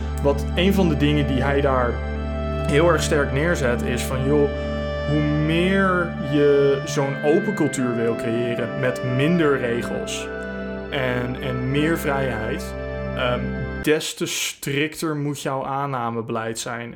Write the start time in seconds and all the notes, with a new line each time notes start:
Already playing: D2 D3 A3 C4 G4 E5 G5
0.56 D5
1.74 C5
2.16 E5
2.96 D5
3.74 D5
6.17 D5
6.93 C2 C3 E5
6.97 D3 A3 C5
7.09 G3
7.72 D4
7.79 E5
8.12 A4
8.58 D5
9.39 C5
10.21 B4
11.38 A4
11.77 C5
12.58 D5
13.33 E4 C5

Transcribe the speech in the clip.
Wat een van de dingen die hij daar heel erg sterk neerzet, is van joh, hoe meer je zo'n open cultuur wil creëren met minder regels en, en meer vrijheid, ehm, des te strikter moet jouw aannamebeleid zijn.